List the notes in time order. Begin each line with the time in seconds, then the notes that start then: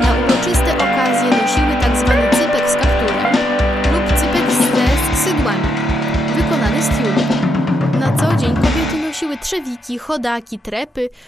Already playing: F5
0.02 D4 F4 A#4, kick, ride, tambourine
0.06 A#3
0.28 A#2 F3 A#3 D4 F4 A#4, snare, ride, tambourine
0.54 D3 G3 B3 D4 G4, kick, ride
0.58 G2
0.79 G2 D3 G3 B3 D4 G4 F5, ride
1.05 G3 B3 D4 G4, ride
1.32 G3 B3 D4 G4 G5, snare, ride
1.56 G3 B3 D4 G4, kick, ride
1.82 kick, ride
2.07 B3 D4 G4 D5, kick, ride
2.11 G3
2.22 D5
2.32 G2 D3 G3 B3 D4 G4, snare, ride
2.49 D5
2.58 ride
2.83 G2 D3 G3 B3, kick, ride
2.87 D4 G4
3.08 G3 B3 D4 G4, ride
3.25 F5
3.34 G3 B3 D4 G4 D5, snare, ride
3.59 B3 D4 G4, kick, ride
3.63 G3
3.84 kick, ride
4.09 D4 G4, kick, ride
4.13 G3 B3
4.22 snare
4.35 G2 D3 G3, snare
4.39 B3 D4 G4
4.48 snare
4.60 snare
4.73 snare
4.86 D2 A2, kick, crash
4.91 D3
5.12 kick, crash
5.26 crash
5.38 kick, crash
5.52 crash
5.64 kick, crash
5.77 crash
5.89 kick, crash
6.02 crash
6.14 kick, crash
6.28 crash
6.40 kick, crash
6.53 crash
6.65 kick, crash
6.78 crash
6.91 kick, crash
7.04 crash
7.17 snare
7.30 snare
7.43 high tom
7.54 high tom
7.67 high tom
7.81 mid tom
7.93 mid tom
8.05 mid tom
8.19 mid tom
8.30 mid tom
8.44 floor tom
8.56 floor tom
8.63 D2 A2, kick, snare, crash
8.67 D3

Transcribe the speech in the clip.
na uroczyste okazje nosiły tak zwany cypek z kapturem lub cypek ze skrzydłami, wykonany z tiulu. Na co dzień kobiety nosiły trzewiki, chodaki, trepy